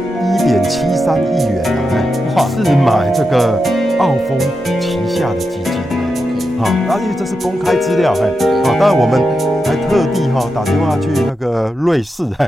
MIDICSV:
0, 0, Header, 1, 4, 480
1, 0, Start_track
1, 0, Tempo, 500417
1, 1574, Time_signature, 4, 2, 24, 8
1, 10834, End_track
2, 0, Start_track
2, 0, Title_t, "Vibraphone"
2, 0, Program_c, 0, 11
2, 0, Control_c, 0, 64, 127
2, 144, Note_on_c, 0, 77, 55
2, 372, Note_off_c, 0, 77, 0
2, 378, Note_on_c, 0, 75, 62
2, 823, Note_off_c, 0, 75, 0
2, 861, Note_on_c, 0, 73, 66
2, 1304, Note_off_c, 0, 73, 0
2, 1336, Note_on_c, 0, 72, 62
2, 1588, Control_c, 0, 64, 0
2, 1783, Control_c, 0, 64, 127
2, 2017, Note_off_c, 0, 72, 0
2, 2060, Note_on_c, 0, 70, 49
2, 2290, Note_off_c, 0, 70, 0
2, 2545, Control_c, 0, 64, 0
2, 2545, Note_on_c, 0, 77, 65
2, 2723, Control_c, 0, 64, 127
2, 2773, Note_off_c, 0, 77, 0
2, 2777, Note_on_c, 0, 75, 64
2, 3222, Note_off_c, 0, 75, 0
2, 3258, Note_on_c, 0, 73, 59
2, 3505, Control_c, 0, 64, 0
2, 3657, Control_c, 0, 64, 127
2, 3702, Note_off_c, 0, 73, 0
2, 3737, Note_on_c, 0, 72, 63
2, 4417, Note_off_c, 0, 72, 0
2, 4464, Note_on_c, 0, 70, 58
2, 4605, Note_off_c, 0, 70, 0
2, 5425, Control_c, 0, 64, 0
2, 6585, Control_c, 0, 64, 127
2, 7110, Note_on_c, 0, 66, 57
2, 7336, Note_off_c, 0, 66, 0
2, 7348, Control_c, 0, 64, 0
2, 7357, Note_on_c, 0, 67, 56
2, 7531, Control_c, 0, 64, 127
2, 7577, Note_on_c, 0, 70, 62
2, 7580, Note_off_c, 0, 67, 0
2, 7809, Note_off_c, 0, 70, 0
2, 7836, Note_on_c, 0, 75, 60
2, 8055, Note_on_c, 0, 79, 65
2, 8059, Note_off_c, 0, 75, 0
2, 8289, Note_off_c, 0, 79, 0
2, 8303, Note_on_c, 0, 80, 68
2, 8532, Note_off_c, 0, 80, 0
2, 8539, Note_on_c, 0, 75, 70
2, 8771, Note_off_c, 0, 75, 0
2, 8782, Note_on_c, 0, 72, 53
2, 9012, Note_off_c, 0, 72, 0
2, 9022, Note_on_c, 0, 68, 58
2, 9252, Note_off_c, 0, 68, 0
2, 9264, Note_on_c, 0, 70, 51
2, 9271, Control_c, 0, 64, 0
2, 9421, Control_c, 0, 64, 127
2, 9707, Note_off_c, 0, 70, 0
2, 10834, End_track
3, 0, Start_track
3, 0, Title_t, "Nylon-string guitar"
3, 0, Program_c, 1, 24
3, 0, Note_on_c, 1, 54, 63
3, 0, Note_on_c, 1, 58, 50
3, 0, Note_on_c, 1, 61, 57
3, 0, Note_on_c, 1, 65, 56
3, 340, Note_off_c, 1, 58, 0
3, 342, Note_off_c, 1, 61, 0
3, 343, Note_off_c, 1, 65, 0
3, 373, Note_on_c, 1, 58, 64
3, 378, Note_on_c, 1, 61, 64
3, 382, Note_on_c, 1, 65, 65
3, 593, Note_off_c, 1, 54, 0
3, 617, Note_on_c, 1, 49, 63
3, 1055, Note_off_c, 1, 58, 0
3, 1057, Note_off_c, 1, 61, 0
3, 1059, Note_off_c, 1, 65, 0
3, 1103, Note_on_c, 1, 58, 53
3, 1109, Note_on_c, 1, 61, 56
3, 1112, Note_on_c, 1, 65, 57
3, 1421, Note_off_c, 1, 58, 0
3, 1423, Note_off_c, 1, 61, 0
3, 1426, Note_off_c, 1, 65, 0
3, 1551, Note_off_c, 1, 49, 0
3, 1578, Note_on_c, 1, 48, 65
3, 1583, Note_on_c, 1, 58, 54
3, 1586, Note_on_c, 1, 63, 54
3, 1588, Note_on_c, 1, 66, 64
3, 1780, Note_off_c, 1, 58, 0
3, 1780, Note_off_c, 1, 63, 0
3, 1782, Note_off_c, 1, 66, 0
3, 1823, Note_on_c, 1, 58, 61
3, 1829, Note_on_c, 1, 63, 61
3, 1835, Note_on_c, 1, 66, 71
3, 2500, Note_off_c, 1, 58, 0
3, 2504, Note_off_c, 1, 63, 0
3, 2505, Note_off_c, 1, 66, 0
3, 2513, Note_off_c, 1, 48, 0
3, 2539, Note_on_c, 1, 53, 65
3, 2539, Note_on_c, 1, 63, 59
3, 2544, Note_on_c, 1, 69, 53
3, 2549, Note_on_c, 1, 72, 56
3, 3458, Note_off_c, 1, 63, 0
3, 3461, Note_off_c, 1, 69, 0
3, 3462, Note_off_c, 1, 72, 0
3, 3473, Note_off_c, 1, 53, 0
3, 3498, Note_on_c, 1, 58, 70
3, 3503, Note_on_c, 1, 68, 58
3, 3504, Note_on_c, 1, 61, 53
3, 3510, Note_on_c, 1, 72, 59
3, 3975, Note_off_c, 1, 61, 0
3, 3976, Note_off_c, 1, 68, 0
3, 3978, Note_off_c, 1, 72, 0
3, 4213, Note_on_c, 1, 61, 65
3, 4220, Note_on_c, 1, 68, 62
3, 4225, Note_on_c, 1, 72, 73
3, 4433, Note_off_c, 1, 58, 0
3, 4461, Note_on_c, 1, 53, 67
3, 4896, Note_off_c, 1, 61, 0
3, 4899, Note_off_c, 1, 68, 0
3, 4901, Note_off_c, 1, 72, 0
3, 4938, Note_on_c, 1, 61, 52
3, 4944, Note_on_c, 1, 68, 53
3, 4949, Note_on_c, 1, 72, 63
3, 5260, Note_off_c, 1, 61, 0
3, 5261, Note_off_c, 1, 68, 0
3, 5264, Note_off_c, 1, 72, 0
3, 5394, Note_off_c, 1, 53, 0
3, 5418, Note_on_c, 1, 49, 62
3, 5423, Note_on_c, 1, 59, 57
3, 5425, Note_on_c, 1, 64, 53
3, 5429, Note_on_c, 1, 68, 62
3, 5559, Note_off_c, 1, 59, 0
3, 5561, Note_off_c, 1, 64, 0
3, 5563, Note_off_c, 1, 68, 0
3, 5660, Note_on_c, 1, 59, 62
3, 5665, Note_on_c, 1, 64, 63
3, 5666, Note_on_c, 1, 68, 66
3, 6339, Note_off_c, 1, 59, 0
3, 6341, Note_off_c, 1, 64, 0
3, 6343, Note_off_c, 1, 68, 0
3, 6354, Note_off_c, 1, 49, 0
3, 6377, Note_on_c, 1, 54, 67
3, 6381, Note_on_c, 1, 58, 49
3, 6383, Note_on_c, 1, 64, 50
3, 6387, Note_on_c, 1, 68, 60
3, 7299, Note_off_c, 1, 58, 0
3, 7301, Note_off_c, 1, 64, 0
3, 7303, Note_off_c, 1, 68, 0
3, 7313, Note_off_c, 1, 54, 0
3, 7344, Note_on_c, 1, 56, 64
3, 7345, Note_on_c, 1, 60, 53
3, 7348, Note_on_c, 1, 67, 51
3, 7352, Note_on_c, 1, 70, 59
3, 8022, Note_off_c, 1, 60, 0
3, 8023, Note_off_c, 1, 67, 0
3, 8026, Note_off_c, 1, 70, 0
3, 8057, Note_on_c, 1, 60, 64
3, 8061, Note_on_c, 1, 67, 62
3, 8062, Note_on_c, 1, 70, 67
3, 8277, Note_off_c, 1, 56, 0
3, 8295, Note_on_c, 1, 51, 68
3, 8739, Note_off_c, 1, 60, 0
3, 8740, Note_off_c, 1, 67, 0
3, 8741, Note_off_c, 1, 70, 0
3, 8775, Note_on_c, 1, 60, 50
3, 8779, Note_on_c, 1, 67, 56
3, 8785, Note_on_c, 1, 70, 53
3, 9232, Note_off_c, 1, 51, 0
3, 9237, Note_off_c, 1, 60, 0
3, 9239, Note_off_c, 1, 67, 0
3, 9242, Note_off_c, 1, 70, 0
3, 9257, Note_on_c, 1, 48, 67
3, 9258, Note_on_c, 1, 58, 51
3, 9264, Note_on_c, 1, 64, 54
3, 9266, Note_on_c, 1, 67, 59
3, 9459, Note_off_c, 1, 58, 0
3, 9461, Note_off_c, 1, 64, 0
3, 9463, Note_off_c, 1, 67, 0
3, 9494, Note_on_c, 1, 58, 64
3, 9500, Note_on_c, 1, 67, 66
3, 9501, Note_on_c, 1, 64, 63
3, 10178, Note_off_c, 1, 58, 0
3, 10179, Note_off_c, 1, 64, 0
3, 10180, Note_off_c, 1, 67, 0
3, 10194, Note_off_c, 1, 48, 0
3, 10224, Note_on_c, 1, 43, 70
3, 10227, Note_on_c, 1, 58, 53
3, 10229, Note_on_c, 1, 64, 55
3, 10235, Note_on_c, 1, 67, 61
3, 10663, Note_off_c, 1, 58, 0
3, 10666, Note_off_c, 1, 64, 0
3, 10667, Note_off_c, 1, 67, 0
3, 10694, Note_on_c, 1, 58, 53
3, 10700, Note_on_c, 1, 64, 50
3, 10705, Note_on_c, 1, 67, 57
3, 10834, Note_off_c, 1, 43, 0
3, 10834, Note_off_c, 1, 58, 0
3, 10834, Note_off_c, 1, 64, 0
3, 10834, Note_off_c, 1, 67, 0
3, 10834, End_track
4, 0, Start_track
4, 0, Title_t, "Drums"
4, 367, Note_on_c, 9, 82, 63
4, 463, Note_off_c, 9, 82, 0
4, 610, Note_on_c, 9, 82, 61
4, 706, Note_off_c, 9, 82, 0
4, 850, Note_on_c, 9, 82, 26
4, 946, Note_off_c, 9, 82, 0
4, 1337, Note_on_c, 9, 82, 61
4, 1433, Note_off_c, 9, 82, 0
4, 1576, Note_on_c, 9, 82, 57
4, 1672, Note_off_c, 9, 82, 0
4, 1813, Note_on_c, 9, 82, 24
4, 1909, Note_off_c, 9, 82, 0
4, 2048, Note_on_c, 9, 82, 48
4, 2144, Note_off_c, 9, 82, 0
4, 2293, Note_on_c, 9, 82, 60
4, 2389, Note_off_c, 9, 82, 0
4, 2538, Note_on_c, 9, 82, 61
4, 2634, Note_off_c, 9, 82, 0
4, 2780, Note_on_c, 9, 82, 25
4, 2876, Note_off_c, 9, 82, 0
4, 3020, Note_on_c, 9, 82, 54
4, 3116, Note_off_c, 9, 82, 0
4, 3258, Note_on_c, 9, 82, 64
4, 3354, Note_off_c, 9, 82, 0
4, 3498, Note_on_c, 9, 82, 59
4, 3594, Note_off_c, 9, 82, 0
4, 3738, Note_on_c, 9, 82, 25
4, 3834, Note_off_c, 9, 82, 0
4, 4220, Note_on_c, 9, 82, 64
4, 4316, Note_off_c, 9, 82, 0
4, 4464, Note_on_c, 9, 82, 61
4, 4560, Note_off_c, 9, 82, 0
4, 4703, Note_on_c, 9, 82, 26
4, 4799, Note_off_c, 9, 82, 0
4, 4946, Note_on_c, 9, 82, 53
4, 5041, Note_off_c, 9, 82, 0
4, 5183, Note_on_c, 9, 82, 65
4, 5278, Note_off_c, 9, 82, 0
4, 5421, Note_on_c, 9, 82, 57
4, 5517, Note_off_c, 9, 82, 0
4, 5663, Note_on_c, 9, 82, 22
4, 5759, Note_off_c, 9, 82, 0
4, 5903, Note_on_c, 9, 82, 51
4, 5999, Note_off_c, 9, 82, 0
4, 6138, Note_on_c, 9, 82, 59
4, 6234, Note_off_c, 9, 82, 0
4, 6381, Note_on_c, 9, 82, 59
4, 6477, Note_off_c, 9, 82, 0
4, 6617, Note_on_c, 9, 82, 23
4, 6713, Note_off_c, 9, 82, 0
4, 7101, Note_on_c, 9, 82, 64
4, 7197, Note_off_c, 9, 82, 0
4, 7337, Note_on_c, 9, 82, 60
4, 7433, Note_off_c, 9, 82, 0
4, 7574, Note_on_c, 9, 82, 23
4, 7670, Note_off_c, 9, 82, 0
4, 7816, Note_on_c, 9, 82, 48
4, 7912, Note_off_c, 9, 82, 0
4, 8053, Note_on_c, 9, 82, 64
4, 8149, Note_off_c, 9, 82, 0
4, 8291, Note_on_c, 9, 82, 62
4, 8387, Note_off_c, 9, 82, 0
4, 8532, Note_on_c, 9, 82, 26
4, 8628, Note_off_c, 9, 82, 0
4, 9010, Note_on_c, 9, 82, 64
4, 9106, Note_off_c, 9, 82, 0
4, 9251, Note_on_c, 9, 82, 61
4, 9347, Note_off_c, 9, 82, 0
4, 9490, Note_on_c, 9, 82, 24
4, 9586, Note_off_c, 9, 82, 0
4, 9735, Note_on_c, 9, 82, 51
4, 9831, Note_off_c, 9, 82, 0
4, 9979, Note_on_c, 9, 82, 60
4, 10075, Note_off_c, 9, 82, 0
4, 10220, Note_on_c, 9, 82, 59
4, 10316, Note_off_c, 9, 82, 0
4, 10460, Note_on_c, 9, 82, 27
4, 10556, Note_off_c, 9, 82, 0
4, 10696, Note_on_c, 9, 82, 56
4, 10792, Note_off_c, 9, 82, 0
4, 10834, End_track
0, 0, End_of_file